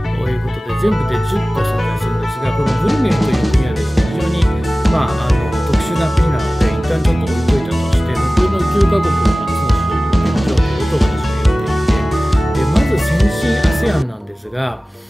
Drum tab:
CC |----------------|----------------|----------------|----------------|
HH |----------------|----------------|x-o-x-o-x-o-x-o-|x-o-x-o-x-o-x-o-|
SD |----------------|--------o-o-oooo|----o-------o---|----o-------o---|
BD |----------------|----------------|o---o---o---o---|o---o---o---o---|

CC |----------------|----------------|x---------------|----------------|
HH |x-o-x-o-x-o-x-o-|x-o-x-o---------|--o-x-o-x-o-x-o-|x-o-x-o-x-o-x-o-|
SD |----o-------o---|----o---o---oooo|----o-------o---|----o-------o---|
BD |o---o---o---o---|o---o---o---o---|o---o---o---o---|o---o---o---o---|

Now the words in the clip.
いうことで全部で10個存在するんですがこのブルネイという国はですね非常に、まあ、あの特殊な国なので一旦ちょっと置いといたとして残りの9カ国を3つの市場に分けましょうということを私は言っていて でまず先進 ASEAN なんですが